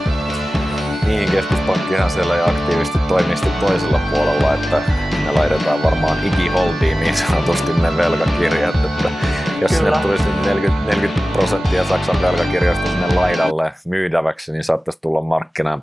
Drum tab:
CC |--------|--------|--------|--------|
HH |-x-x-x-x|-x-x-x-x|-x-x-x-x|-x-x-x-x|
SD |--o--ooo|--o--ooo|--o--ooo|--o--ooo|
BD |o-o-o-o-|o-o-o-o-|o-o-o-o-|o-o-o-o-|

CC |--------|--------|x-------|
HH |-x-x-x-x|-x-x-x-x|-x-x-x-x|
SD |--o--ooo|--o--ooo|--o---o-|
BD |o-o-o-o-|o-o-o-o-|o-o-o-o-|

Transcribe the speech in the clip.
Niin, keskuspankkihan siellä ei aktiivisesti toimii sitten toisella puolella, että ne laitetaan varmaan ikiholdiin niin sanotusti ne velkakirjat, että jos Kyllä. sinne tulisi nyt 40, 40 prosenttia Saksan velkakirjoista sinne laidalle myytäväksi, niin saattaisi tulla markkinaan